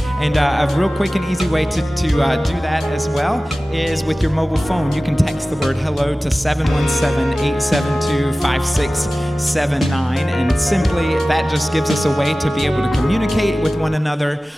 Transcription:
Already playing: B2 C#4 D#4 A4 B4
0.00 C2 B3 B4
0.32 C#2 C#3 C#4 D#4 F4 A#4, kick, closed hi-hat
0.36 C#4 A#4 C#5
0.69 C4 C5, closed hi-hat
1.05 C4 C5, closed hi-hat
1.40 C2 G#3 G#4, cross-stick, closed hi-hat
1.75 C#2 F3 F4, closed hi-hat
2.09 D2 A#3 A#4, kick, closed hi-hat
2.42 D#2 D#3 C#4 E4 D#5, kick, closed hi-hat
2.47 F#4
2.53 G5
2.80 G#3 C#4 E4 G#4, closed hi-hat
3.16 closed hi-hat
3.51 C#2 G3 A#3 C#4 G4, cross-stick, closed hi-hat
3.86 F#1, closed hi-hat
4.21 G1 E3 E4, kick, closed hi-hat
4.54 G#1 G#2 C4 F4 F#4, kick, closed hi-hat
4.59 D#3 F#3 C4 D#4 A4
4.65 A#4
4.91 closed hi-hat
5.27 closed hi-hat
5.61 F#1, cross-stick, closed hi-hat
5.97 B1, closed hi-hat
6.31 C2, kick, closed hi-hat
6.64 C#2 C#3 A#3 C4 F4 G#4 A#4, kick, crash
6.68 F4 C5
7.02 closed hi-hat
7.36 G#3 C4 F4 G#4, closed hi-hat
7.72 D#2, snare, closed hi-hat
8.06 closed hi-hat
8.38 C#2 F3 F4, closed hi-hat
8.74 D2 D3 F3 D4 F4 G#4, kick, closed hi-hat
8.79 G#3 A#3 A#4
9.11 closed hi-hat
9.47 closed hi-hat
9.81 F2, snare, closed hi-hat
10.16 F4 C5, closed hi-hat
10.32 F4 A#4
10.49 D2 G#4 D5, kick, closed hi-hat
10.66 C5 F5
10.80 D#3 C#4 D#4 F#4
10.85 D#2 A#3 F#4 A#4, kick, closed hi-hat
10.89 C#4
11.20 closed hi-hat
11.56 G#3 C#4 G#4, closed hi-hat
11.90 F2, snare, closed hi-hat
12.25 closed hi-hat
12.59 G1, closed hi-hat
12.63 F#3 F#4
12.92 G#1 G#2 C4 D#4 F#4, kick, closed hi-hat
12.96 G#3 C4 D#4 G4 G#4
13.03 G#4
13.29 closed hi-hat
13.65 closed hi-hat

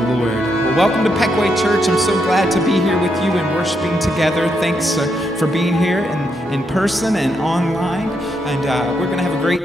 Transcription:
Already playing: C#2 C#3 A3 E4 A4 B4
0.19 C#2 E4 B4 C#5
0.45 A3
0.68 C#3
0.89 E4
1.10 F#2 F#4 A4 B4
1.33 A3
1.55 C#3 A4
1.77 F#4
1.99 F#2 B4
2.20 A3
2.43 C#3 E4 A4
2.65 F#4
2.87 F#2 D#4 G#4 B4
3.10 A3
3.33 F#3 F#4
3.56 F#4
3.79 E2 D#4 A4 C#5
4.03 A3
4.27 E3
4.50 A4
4.75 E2 C#4
4.99 A3
5.25 E3
5.49 A4
5.73 E2 G#4
5.96 B3 D4
6.20 B2 E4
6.46 F#4 G#4
6.69 C#2 E4 A4
6.92 A3
7.16 C#3
7.39 A4
7.62 C#2 A4
7.85 A3
8.07 C#3 D4 B4
8.30 A4
8.52 C#2 C#4
8.77 A3
9.04 C#3
9.29 A4

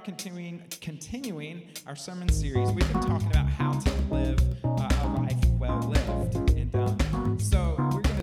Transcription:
0.19 closed hi-hat
0.71 closed hi-hat
1.24 closed hi-hat
1.76 closed hi-hat
2.28 G#1 G#2 D#3, kick, closed hi-hat, muted conga
2.55 G#2 B3 F#4
2.68 closed hi-hat, high conga
2.81 G#1 G#2 D#3, kick, snare, clap, closed hi-hat
2.94 A#3 B3 F#4, muted conga, high conga
3.07 G#2 B3 F#4, high conga, low conga
3.20 G#2, closed hi-hat
3.33 C#2 C#3 G#3, kick, closed hi-hat, muted conga
3.59 C#3 B3 D#4 F4
3.72 D#4 F4, closed hi-hat, high conga
3.86 C#2 C#3 G#3, kick, snare, clap, closed hi-hat
3.99 muted conga, high conga
4.11 B1 G#3 C#4 D#4, low conga
4.24 C#4 D#4, closed hi-hat
4.37 B2 F#3, kick, closed hi-hat, muted conga
4.51 muted conga
4.64 B2 C#4 D#4
4.77 closed hi-hat, high conga
4.90 B1 B2 F#3, kick, snare, clap, closed hi-hat, muted conga
5.03 G#3 C#4 D#4, muted conga, high conga
5.16 B2 C#4 D#4, high conga, low conga
5.30 B2, closed hi-hat
5.42 A#1 A#2 F3, kick, closed hi-hat, muted conga
5.69 A#2 G#3 C#4 F4
5.82 C#4 F4, closed hi-hat, high conga
5.94 A#1, kick, snare, clap, closed hi-hat, muted conga
6.07 G#3 C#4 F4, muted conga, high conga
6.21 G1 A#2 F3, low conga
6.35 G#3 C#4 F4, closed hi-hat
6.48 G#1 G#2 D#3, kick, closed hi-hat, muted conga
6.74 G#2 B3 F#4
6.86 closed hi-hat, high conga
7.00 G#1 G#2 D#3, kick, snare, clap, closed hi-hat, muted conga
7.13 A#3 B3 F#4, muted conga, high conga
7.25 G#2 B3 F#4, high conga, low conga
7.39 G#2, closed hi-hat
7.51 C#2 C#3 G#3, kick, closed hi-hat, muted conga
7.65 muted conga
7.78 C#3 B3 D#4 F4
7.91 D#4 F4, closed hi-hat, high conga
8.04 C#2 C#3 G#3, kick, snare, clap, closed hi-hat
8.17 high conga

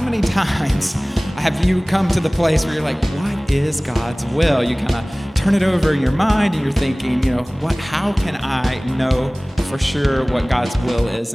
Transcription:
0.00 F#1, closed hi-hat
0.12 snare
0.23 F#1, kick, snare, closed hi-hat
0.46 C#2, closed hi-hat
0.69 F#2, kick, closed hi-hat
0.93 C#2, closed hi-hat
1.16 F#1, kick, snare, closed hi-hat
1.29 snare
1.40 C#2, closed hi-hat
1.63 F#1, kick, closed hi-hat
1.86 F#1, closed hi-hat
1.99 snare
2.10 F#2, kick, snare, closed hi-hat
2.33 F#1, kick, closed hi-hat
2.56 D#2, kick, closed hi-hat
2.79 D#2, closed hi-hat
3.02 F#2, kick, snare, closed hi-hat
3.15 snare
3.25 C#2, closed hi-hat
3.48 F#1, kick, closed hi-hat
3.72 F#1, closed hi-hat
3.84 snare
3.96 F#1, kick, snare, closed hi-hat
4.19 C#2, closed hi-hat
4.42 F#2, kick, closed hi-hat
4.66 C#2, closed hi-hat
4.89 F#1, kick, snare, closed hi-hat
5.12 C#2, closed hi-hat
5.36 F#1, kick, closed hi-hat
5.59 F#1, closed hi-hat
5.72 snare
5.83 F#2, kick, snare, closed hi-hat
6.06 F#1, kick, closed hi-hat
6.30 D#2, kick, closed hi-hat
6.53 D#2, closed hi-hat
6.76 F#2, kick, snare, closed hi-hat
6.99 C#2, closed hi-hat
7.22 F#1, kick, closed hi-hat
7.46 F#1, closed hi-hat
7.59 snare
7.70 F#1, kick, snare, closed hi-hat
7.93 C#2, closed hi-hat
8.17 F#2, kick, closed hi-hat
8.40 C#2, closed hi-hat
8.64 F#1, kick, snare, closed hi-hat
8.87 C#2, closed hi-hat
9.11 F#1, kick, closed hi-hat
9.34 F#1, closed hi-hat
9.48 snare
9.58 F#2, kick, snare, closed hi-hat
9.81 F#1, kick, closed hi-hat
10.05 D#2, kick
10.16 kick
10.28 D#2, kick
10.40 kick
10.51 F#2, kick
10.64 snare
10.75 A#1, kick
10.87 snare
10.98 B1, kick, closed hi-hat

